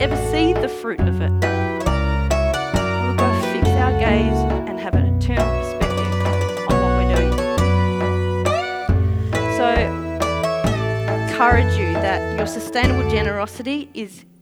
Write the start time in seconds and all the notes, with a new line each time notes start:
Already playing: A1 A3 F#4 A4
0.11 D4 F#4 A4, darbuka tek
0.55 D4 F#4 A4, darbuka tek
0.98 F#2 F#3, darbuka dum
1.42 E4 G4 B4 F#5, darbuka tek
1.80 C#5 E5
1.86 C#2 C#3 A#4 D5, darbuka tek
2.30 E4 F#4 A#4 C#5 E5, darbuka tek
2.53 D5 F#5
2.74 F#2 F#3 A#4 D5, darbuka tek
3.18 A#3 E4 F#4 A4 C#5, darbuka tek
3.41 G4 B4
3.62 C#2 C#3 F#4 A4, darbuka dum
4.06 A#3 E4 F#4, darbuka tek
4.50 E4 F#4 A#4, darbuka tek
4.93 B1 B3, darbuka dum
5.37 D4 F#4 B4 C#5 E5, darbuka tek
5.81 F#2 F#3 B4 D5, darbuka tek
5.90 D5
5.97 D5
6.05 D5
6.12 D5
6.20 D5
6.25 D4 F#4 B4 D5, darbuka tek
6.33 D5
6.41 D5
6.49 D5
6.57 D5
6.69 B1 B3 F#4 C#5, darbuka tek
7.14 F#4 G4 B4 D5, darbuka tek
7.31 B4 D5
7.38 A4 C#5
7.57 F#2 F#3 B4 D5, darbuka dum
8.01 F#4 B4 D5, darbuka tek
8.45 F#4 B4 D5 F#5, darbuka tek
8.89 A1 A3, darbuka dum
9.32 E4 A4 B4 C#5, darbuka tek
9.76 E2 E3, darbuka tek
9.99 darbuka tek
10.20 E4 A4 B4 D5 E5, darbuka tek
10.43 C#5 E5
10.64 A1 A3 A4 D5, darbuka tek
10.86 darbuka tek
11.08 E4 A4 E5, darbuka tek
11.30 darbuka tek
11.51 E2 E3, darbuka dum
11.74 darbuka tek
11.95 E4 A4 E5, darbuka tek
12.17 darbuka tek
12.38 E4 A4 C#5, darbuka tek
12.83 D2 D3 A3 D4 F#4 A4 D5, darbuka dum